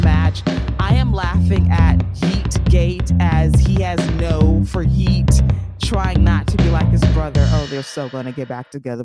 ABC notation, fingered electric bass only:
X:1
M:4/4
L:1/16
Q:1/4=137
K:Fmix
V:1 name="Fingered electric bass" clef=bass
F,,2 z6 C,,2 z2 F,,2 F,,2 | F,,2 z6 C,,2 z2 F,,2 D,,2 | C,,2 z6 G,,2 z2 C,,2 C,,2 | C,,2 z6 G,,2 z2 C,,2 B,,,2 |
B,,, z2 B,,,2 z8 z3 |]